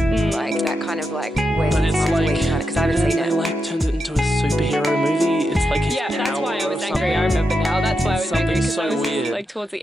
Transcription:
0.00 0.11 E1 medium
0.00 1.42 E4 medium
0.17 0.28 G#1 medium
0.17 shaker soft
0.32 shaker medium
0.50 1.51 G#3 medium
0.50 1.51 C#4 medium
0.50 1.52 E4 medium
0.50 1.52 F#4 medium
0.50 claves medium
0.50 shaker soft
0.55 1.53 B4 medium
0.67 finger snap loud
0.67 shaker soft
0.87 shaker soft
1.02 shaker medium
1.22 shaker soft
1.36 1.51 C#2 medium
1.36 1.94 G#4 medium
1.36 claves medium
1.36 shaker soft
1.56 2.34 G#1 medium
1.56 1.68 G#3 medium
1.56 1.68 C#4 medium
1.56 1.68 E4 medium
1.56 1.69 F#4 medium
1.56 1.69 E5 medium
1.71 2.21 G#3 medium
1.71 2.22 C#4 medium
1.71 2.22 E4 medium
1.71 2.22 F#4 medium
1.71 2.22 B4 loud
1.71 kick medium
1.71 shaker medium
1.92 2.08 F#4 medium
1.92 shaker soft
2.06 2.59 E4 medium
2.06 finger snap medium
2.06 shaker soft
2.26 3.26 G#3 medium
2.26 3.26 C#4 medium
2.26 3.27 E4 medium
2.26 3.27 F#4 medium
2.26 claves medium
2.26 shaker soft
2.30 3.28 B4 medium
2.41 2.56 E1 medium
2.41 shaker medium
2.61 shaker soft
2.76 2.91 E1 medium
2.76 4.12 E4 medium
2.76 shaker soft
2.96 3.07 G#1 medium
2.96 shaker soft
3.10 claves medium
3.10 shaker medium
3.30 3.59 G#3 medium
3.30 3.59 C#4 medium
3.30 3.59 E4 medium
3.30 3.60 F#4 medium
3.30 3.60 B4 medium
3.30 shaker soft
3.45 finger snap loud
3.45 shaker soft
3.66 shaker soft
3.80 kick loud
3.80 shaker medium
4.00 claves medium
4.00 shaker soft
4.16 4.51 B1 medium
4.16 4.73 G#4 medium
4.16 shaker soft
4.50 4.65 G#1 medium
4.50 5.17 G#3 medium
4.50 5.17 C#4 medium
4.50 5.17 E4 medium
4.50 5.17 F#4 medium
4.50 5.18 B4 medium
4.50 shaker medium
4.70 4.78 F#4 medium
4.70 shaker soft
4.85 5.41 E4 medium
4.85 finger snap loud
4.85 claves medium
4.85 shaker soft
5.06 shaker soft
5.20 5.50 G#3 medium
5.20 5.50 C#4 medium
5.20 5.50 E4 medium
5.20 5.51 F#4 medium
5.20 5.51 B4 medium
5.20 shaker medium
5.40 shaker soft
5.55 5.70 E1 medium
5.55 6.96 G#4 loud
5.55 kick loud
5.55 shaker soft
5.75 5.86 G#1 medium
5.75 claves medium
5.75 shaker soft
5.90 shaker medium
6.09 7.09 G#3 medium
6.09 7.09 D4 medium
6.09 7.10 E4 medium
6.09 7.11 F#4 medium
6.09 shaker soft
6.13 7.11 C#5 medium
6.25 finger snap loud
6.25 shaker soft
6.46 shaker soft
6.60 claves medium
6.60 shaker medium
6.81 shaker soft
6.94 7.09 D2 medium
6.94 7.40 F#4 medium
6.94 shaker soft
7.14 7.93 G#1 medium
7.14 7.26 G#3 medium
7.14 7.26 D4 medium
7.14 7.26 E4 medium
7.14 7.27 F#4 medium
7.14 7.27 E5 medium
7.29 7.79 G#3 medium
7.29 7.79 D4 medium
7.29 7.80 E4 medium
7.29 7.80 F#4 medium
7.29 7.80 C#5 medium
7.29 kick loud
7.29 shaker medium
7.40 7.50 E4 medium
7.50 7.65 E4 medium
7.50 claves medium
7.50 shaker soft
7.65 8.16 F#4 loud
7.65 finger snap medium
7.65 shaker soft
7.84 8.32 G#3 medium
7.84 8.32 D4 medium
7.84 8.33 E4 medium
7.84 8.33 F#4 medium
7.84 8.33 C#5 medium
7.84 shaker soft
7.99 8.14 E1 medium
7.99 shaker medium
8.20 shaker soft
8.34 8.49 A1 medium
8.34 9.34 E4 loud
8.34 claves medium
8.34 shaker soft
8.54 8.65 C#2 medium
8.54 shaker soft
8.70 shaker medium
8.88 9.17 A3 medium
8.88 9.17 C#4 medium
8.88 9.17 E4 medium
8.88 9.18 G#4 medium
8.88 9.18 B4 medium
8.88 shaker soft
9.04 finger snap loud
9.04 shaker soft
9.25 claves medium
9.25 shaker soft

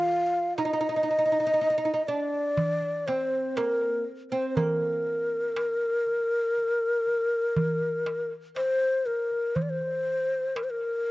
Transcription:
0.00 0.58 F4 medium
0.00 0.57 F5 loud
0.07 darbuka ka soft
0.57 0.64 D#4 medium
0.57 2.09 D#5 loud
0.57 darbuka tek medium
0.65 0.72 D#4 medium
0.73 0.79 D#4 medium
0.81 0.88 D#4 medium
0.89 0.95 D#4 medium
0.96 1.02 D#4 medium
1.03 1.09 D#4 medium
1.08 1.17 D#4 medium
1.08 darbuka ka soft
1.18 1.24 D#4 medium
1.26 1.31 D#4 soft
1.32 1.39 D#4 medium
1.32 darbuka ka soft
1.40 1.45 D#4 soft
1.47 1.52 D#4 medium
1.54 1.60 D#4 medium
1.61 1.69 D#4 medium
1.70 1.77 D#4 medium
1.78 1.84 D#4 medium
1.85 1.92 D#4 medium
1.94 2.01 D#4 medium
2.08 3.08 D4 medium
2.08 3.08 D5 medium
2.57 darbuka dum medium
3.07 3.59 C4 medium
3.07 3.58 C5 medium
3.07 darbuka tek medium
3.56 4.02 A#3 medium
3.56 4.05 A#4 medium
3.56 darbuka tek medium
4.31 4.58 C4 medium
4.31 4.48 C5 medium
4.31 darbuka ka soft
4.48 4.58 C5 medium
4.56 8.52 A#3 medium
4.56 8.31 A#4 loud
4.56 darbuka dum medium
5.07 darbuka ka soft
5.56 darbuka tek medium
6.07 darbuka ka soft
6.57 darbuka ka soft
7.07 darbuka ka soft
7.56 darbuka dum medium
8.06 darbuka tek medium
8.56 9.07 C5 loud
8.56 darbuka tek medium
9.06 9.57 A#4 medium
9.06 darbuka ka soft
9.32 darbuka ka soft
9.56 9.64 C5 medium
9.56 darbuka dum medium
9.62 9.71 D5 medium
9.70 10.57 C5 loud
10.07 darbuka ka soft
10.56 10.65 A#4 medium
10.56 darbuka tek medium
10.64 10.72 C5 medium
10.70 11.10 A#4 loud

